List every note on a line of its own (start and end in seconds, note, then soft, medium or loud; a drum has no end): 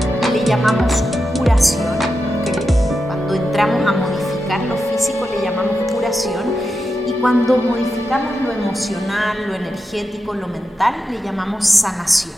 0.00 0.11 B1 loud
0.00 0.46 B2 medium
0.00 0.68 D3 medium
0.00 0.67 F#3 medium
0.00 0.45 A3 medium
0.00 1.11 B3 medium
0.00 1.41 G#4 medium
0.00 1.11 A4 medium
0.00 0.24 B4 medium
0.00 0.52 C#5 medium
0.00 1.11 D5 medium
0.00 0.96 F#5 loud
0.00 closed hi-hat medium
0.24 1.13 B3 loud
0.24 2.29 B4 medium
0.24 clap loud
0.24 closed hi-hat medium
0.46 0.78 B2 loud
0.46 1.13 A3 medium
0.46 1.12 D5 medium
0.46 closed hi-hat medium
0.68 1.13 F#3 medium
0.68 1.78 E5 medium
0.68 closed hi-hat medium
0.80 1.03 B1 loud
0.80 cross-stick medium
0.91 1.13 D3 medium
0.91 clap medium
0.91 closed hi-hat medium
1.02 1.12 D3 loud
1.12 2.24 E2 medium
1.12 2.89 G#3 medium
1.12 2.89 E4 medium
1.12 1.56 D5 loud
1.12 2.89 D5 medium
1.12 closed hi-hat medium
1.35 2.46 D3 medium
1.35 closed hi-hat medium
1.46 kick loud
1.56 2.45 E3 medium
1.56 2.01 D5 medium
1.56 closed hi-hat medium
1.79 2.22 G#3 medium
1.79 2.68 E5 medium
2.02 2.91 B3 loud
2.02 2.30 D5 medium
2.02 clap loud
2.02 closed hi-hat medium
2.24 2.91 G#3 medium
2.24 2.96 C#5 medium
2.46 2.91 E3 medium
2.46 3.57 B4 medium
2.46 closed hi-hat medium
2.54 cross-stick medium
2.54 closed hi-hat medium
2.61 closed hi-hat medium
2.68 2.89 D3 medium
2.68 4.40 E5 medium
2.68 kick medium
2.68 open hi-hat medium
2.90 4.02 D3 loud
2.90 4.67 F#3 medium
2.90 4.67 D4 medium
2.90 6.43 A4 medium
2.90 3.41 D5 loud
3.13 4.24 F#3 medium
3.35 4.22 A3 medium
3.35 4.01 C#5 medium
3.58 5.63 B4 medium
3.79 4.69 D4 loud
3.79 5.99 A4 loud
4.01 4.30 C#5 medium
4.24 4.68 A3 medium
4.24 4.74 D5 medium
4.46 4.68 F#3 medium
4.68 6.45 A3 medium
4.68 6.45 G#4 medium
4.68 5.13 C#5 loud
5.13 5.41 C#5 medium
5.35 5.63 D5 medium
5.57 7.48 C#5 medium
5.80 7.85 B4 medium
6.02 6.31 A4 medium
6.25 8.52 G#4 medium
6.46 10.71 B3 medium
6.46 8.90 F#4 medium
6.46 10.71 A4 medium
6.46 10.71 D5 medium